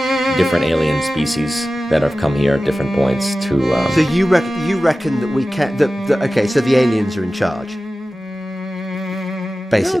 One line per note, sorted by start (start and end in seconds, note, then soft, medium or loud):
0.00 0.72 C4 loud
0.74 1.20 C4 loud
1.18 2.14 A#3 loud
2.13 2.63 G#3 loud
2.63 3.59 G3 loud
3.60 4.06 C4 loud
4.07 5.01 A#3 loud
5.01 5.48 G#3 loud
5.47 6.49 G3 medium
6.48 7.01 A#3 loud
7.01 8.11 G#3 medium
8.12 9.92 F#3 medium